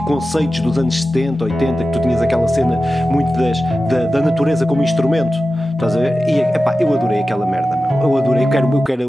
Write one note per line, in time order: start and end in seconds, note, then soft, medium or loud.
0.00 1.09 E2 medium
0.00 1.56 B2 soft
0.00 0.37 E3 soft
0.00 1.56 G#3 soft
0.00 2.37 B3 soft
0.00 0.37 G#5 medium
0.38 1.56 E3 soft
1.50 3.76 E2 medium
1.50 2.63 E5 medium
2.07 3.76 B2 soft
2.62 3.76 E3 soft
2.62 3.72 F#5 medium
3.70 5.85 A2 medium
3.70 3.79 E5 medium
3.77 3.88 F#5 medium
3.86 4.75 E5 medium
4.23 5.85 E3 soft
4.74 8.07 A3 soft
4.74 5.50 E5 medium
5.79 7.95 B2 medium
5.79 6.89 D#5 medium
6.32 7.95 F#3 soft
6.86 8.86 D#4 soft
6.86 7.39 F#5 medium
7.39 7.92 F#5 medium
7.89 8.86 C#3 medium
7.89 8.86 E5 medium
8.39 8.86 G#3 soft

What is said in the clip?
conceitos dos anos 70, 80, que tu tinhas aquela cena muito das, da, da natureza como instrumento. Estás a ver? E epá, eu adorei aquela merda, meu. Eu adorei, eu quero, eu quero